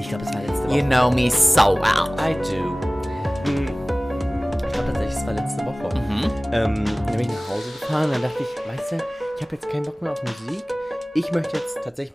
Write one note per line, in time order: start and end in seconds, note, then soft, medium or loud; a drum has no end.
0.00 0.27 C#3 medium
0.00 3.85 C#3 medium
0.00 0.06 G#3 medium
0.00 0.45 G#3 medium
0.00 0.45 F4 loud
0.00 0.24 F5 medium
0.06 0.48 G#3 medium
0.27 0.48 C#3 medium
0.27 0.45 F5 medium
0.48 0.71 F#1 loud
0.48 0.68 F#2 medium
0.48 3.85 A3 medium
0.48 3.85 F#4 loud
0.48 0.66 A4 loud
0.48 1.29 F#5 loud
0.48 kick loud
0.48 closed hi-hat medium
0.69 0.89 F#2 medium
0.69 0.80 F#2 loud
0.69 0.99 B4 medium
0.80 1.03 F#1 loud
0.80 kick loud
0.80 closed hi-hat medium
0.91 1.11 F#2 medium
1.01 1.11 A1 loud
1.01 1.20 C#5 medium
1.12 1.45 F#1 loud
1.12 1.32 F#2 medium
1.12 kick medium
1.12 cross-stick medium
1.12 closed hi-hat medium
1.23 1.32 B4 medium
1.33 1.53 F#2 medium
1.33 1.52 A4 medium
1.33 1.54 G#5 medium
1.33 snare loud
1.33 clap medium
1.33 closed hi-hat medium
1.44 1.54 F#2 loud
1.54 2.78 F#1 loud
1.54 1.96 F#2 medium
1.54 1.73 B4 medium
1.54 2.15 F#5 medium
1.54 kick loud
1.54 closed hi-hat medium
1.75 2.82 F#3 medium
1.75 1.94 C#5 medium
1.97 2.17 F#2 medium
1.97 2.15 D5 medium
1.97 cross-stick loud
1.97 closed hi-hat loud
2.18 2.38 F#2 loud
2.18 2.37 C#5 loud
2.18 3.00 B5 loud
2.18 closed hi-hat medium
2.40 2.60 F#2 medium
2.40 2.58 B4 medium
2.50 closed hi-hat medium
2.61 3.66 F#2 medium
2.82 3.16 C#2 loud
2.82 3.00 A4 medium
2.82 kick medium
2.82 cross-stick medium
2.82 closed hi-hat medium
3.04 3.44 A5 medium
3.04 closed hi-hat medium
3.14 3.24 A2 loud
3.25 3.55 F#2 loud
3.25 3.85 C#5 medium
3.25 kick medium
3.35 closed hi-hat medium
3.46 3.89 F#3 medium
3.46 snare loud
3.46 clap medium
3.57 3.87 F1 loud
3.57 kick loud
3.57 closed hi-hat medium
3.67 3.89 F#2 medium
3.67 cross-stick loud
3.67 closed hi-hat medium
3.89 4.19 C#2 loud
3.89 4.09 C#3 medium
3.89 7.26 C#3 medium
3.89 7.26 G#3 medium
3.89 7.26 F4 loud
3.89 4.07 B4 loud
3.89 4.70 F5 loud
3.89 kick loud
3.89 closed hi-hat medium
4.10 4.30 C#3 medium
4.10 4.40 C#5 medium
4.21 4.43 C#2 loud
4.21 kick loud
4.21 closed hi-hat medium
4.31 4.51 C#3 medium
4.42 4.52 F2 loud
4.42 4.60 D5 medium
4.52 4.75 C#2 loud
4.52 4.73 C#3 medium
4.52 kick medium
4.52 cross-stick medium
4.52 closed hi-hat medium
4.63 4.72 C#5 medium
4.73 4.86 D2 loud
4.73 4.94 C#3 medium
4.73 4.92 B4 medium
4.73 4.94 F#5 medium
4.73 snare loud
4.73 clap loud
4.73 closed hi-hat medium
4.84 4.94 C#2 loud
4.95 5.39 C#2 loud
4.95 5.36 C#3 medium
4.95 5.13 C#5 medium
4.95 5.55 F5 medium
4.95 kick loud
4.95 closed hi-hat medium
5.16 6.23 G#3 medium
5.16 5.34 F5 medium
5.38 5.57 C#3 medium
5.38 5.48 C#3 loud
5.38 5.56 F#5 medium
5.38 cross-stick loud
5.38 closed hi-hat loud
5.59 5.79 C#3 loud
5.59 5.77 F5 loud
5.59 6.40 G#5 loud
5.59 closed hi-hat medium
5.80 5.99 C#3 medium
5.80 5.98 D5 medium
5.91 6.14 C#2 loud
5.91 kick loud
5.91 closed hi-hat medium
6.01 6.23 C#3 medium
6.12 6.22 F2 loud
6.23 6.56 C#2 loud
6.23 6.43 C#3 medium
6.23 6.41 C#5 medium
6.23 kick medium
6.23 cross-stick medium
6.23 closed hi-hat medium
6.30 closed hi-hat medium
6.37 closed hi-hat soft
6.44 6.63 C#3 medium
6.44 7.25 F5 medium
6.44 closed hi-hat medium
6.55 6.65 D2 loud
6.65 6.88 C#2 loud
6.65 7.07 C#3 medium
6.65 7.05 F5 medium
6.65 kick loud
6.76 closed hi-hat medium
6.86 6.97 B1 loud
6.86 7.29 G#3 medium
6.86 snare loud
6.86 clap medium
6.97 7.28 G#2 loud
6.97 kick loud
6.97 closed hi-hat medium
7.08 7.29 C#3 medium
7.08 7.26 F5 medium
7.08 cross-stick loud
7.08 closed hi-hat medium
7.08 open hi-hat medium
7.13 closed hi-hat medium
7.18 closed hi-hat medium
7.24 closed hi-hat loud
7.29 7.47 A4 loud
7.29 closed hi-hat medium
7.29 downlifter medium
7.50 7.80 B4 medium
7.61 closed hi-hat medium
7.82 8.00 C#5 medium
7.93 cross-stick medium
7.93 closed hi-hat medium
8.03 8.13 B4 medium
8.03 closed hi-hat medium
8.14 8.32 A4 medium
8.14 snare loud
8.14 clap medium
8.35 8.54 B4 medium
8.57 8.75 C#5 medium
8.57 closed hi-hat medium
8.78 8.96 D5 medium
8.78 cross-stick loud
8.78 closed hi-hat medium
8.89 closed hi-hat loud
8.99 9.17 C#5 loud
8.99 closed hi-hat medium
9.20 9.39 B4 medium
9.42 closed hi-hat medium
9.63 9.81 A4 medium
9.63 cross-stick medium
9.63 closed hi-hat medium
9.84 closed hi-hat medium
10.06 10.66 C#5 medium
10.16 closed hi-hat medium
10.27 snare loud
10.27 clap medium
10.38 closed hi-hat medium
10.48 cross-stick loud
10.48 open hi-hat medium
10.59 closed hi-hat medium
10.69 10.88 B4 loud
10.69 closed hi-hat medium
10.91 11.21 C#5 medium
11.01 closed hi-hat medium
11.23 11.41 D5 medium
11.33 cross-stick medium
11.33 closed hi-hat medium
11.44 11.53 C#5 medium
11.44 closed hi-hat medium
11.55 11.73 B4 medium
11.55 snare loud
11.55 clap medium
11.76 11.89 C#5 medium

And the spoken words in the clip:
ich glaube, es war letzte Woche. You know me so well. I do. Mm, Ich glaube tatsächlich, es war letzte Woche. Ähm, dann bin ich nach Hause gefahren und dann dachte ich, weißt du, ich habe jetzt keinen Bock mehr auf Musik. Ich möchte jetzt tatsächlich